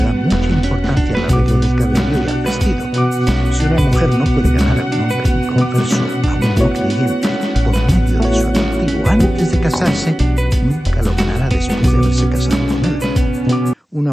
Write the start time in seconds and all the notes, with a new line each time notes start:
Already playing: E3 B3 F#4 G4 F#5
0.00 B3
0.30 E1, snare, closed hi-hat
0.51 snare
0.63 C#4, closed hi-hat
0.84 snare
0.97 D4, kick, closed hi-hat
1.15 B4, snare
1.28 B1 B2 B3 F#4 F#5, kick, closed hi-hat, shaker
1.33 D6
1.48 closed hi-hat, shaker
1.62 closed hi-hat
1.80 shaker
1.95 C#4, snare, closed hi-hat, shaker
2.14 snare, shaker
2.28 D4, closed hi-hat
2.46 B4, snare, shaker
2.61 B3, kick, closed hi-hat, shaker
2.80 shaker
2.93 B2 B3 F#4, closed hi-hat
2.98 D6
3.12 shaker
3.27 B1 C#4, snare, closed hi-hat, shaker
3.45 shaker
3.60 D4, closed hi-hat
3.78 B4, kick, shaker
3.91 B2 B3 F#4, kick, closed hi-hat, shaker
3.96 D6
4.12 closed hi-hat, shaker
4.26 kick, closed hi-hat
4.44 C#2, shaker
4.58 C#4, snare, closed hi-hat, shaker
4.77 shaker
4.92 D4, closed hi-hat
5.10 B4, shaker
5.24 B3, kick, closed hi-hat, shaker
5.43 shaker
5.56 B2 B3 F#4, closed hi-hat
5.62 D6
5.75 snare, shaker
5.90 C#4, snare, closed hi-hat, shaker
6.09 shaker
6.24 D4, kick, closed hi-hat
6.42 B4, snare, shaker
6.56 A3 B3 E4 F#4, kick, closed hi-hat, shaker
6.61 C#5
6.75 closed hi-hat, shaker
6.90 closed hi-hat
7.07 shaker
7.22 C#4, snare, closed hi-hat, shaker
7.41 snare, shaker
7.55 A1 C#4, closed hi-hat
7.74 B4, snare, shaker
7.89 A1 B3, kick, closed hi-hat, shaker
8.07 shaker
8.20 A3 E4 F#4, closed hi-hat
8.25 C#5
8.40 shaker
8.54 C#4, snare, closed hi-hat, shaker
8.72 shaker
8.88 C#4, closed hi-hat
9.05 B4, kick, shaker
9.19 E1 E3 B3 F#4, kick, closed hi-hat, shaker
9.24 G4
9.38 closed hi-hat, shaker
9.53 kick, closed hi-hat
9.71 F#1, shaker
9.85 C#4, snare, closed hi-hat, shaker
10.05 shaker
10.19 B1 D4, closed hi-hat
10.37 B4, shaker
10.51 B3, kick, closed hi-hat, shaker
10.71 shaker
10.85 E1, closed hi-hat
11.03 snare, shaker
11.18 F#4, snare, closed hi-hat, shaker
11.36 shaker
11.51 B3, kick, closed hi-hat
11.69 B3, snare, shaker
11.83 B1 B2 B3 C#4 F#4, kick, closed hi-hat, shaker
11.88 D6
12.02 closed hi-hat, shaker
12.18 closed hi-hat
12.35 shaker
12.50 C#4, snare, closed hi-hat, shaker
12.68 snare, shaker
12.84 D4, closed hi-hat
13.01 B4, snare, shaker
13.16 B3, kick, closed hi-hat, shaker
13.34 shaker
13.47 B2 B3 F#4, closed hi-hat
13.53 D6
13.66 shaker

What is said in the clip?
da mucha importancia al arreglo del cabello y al vestido. Si una mujer no puede ganar a un hombre inconverso, a un no creyente, por medio de su atractivo antes de casarse, nunca lo ganará después de haberse casado con él. Una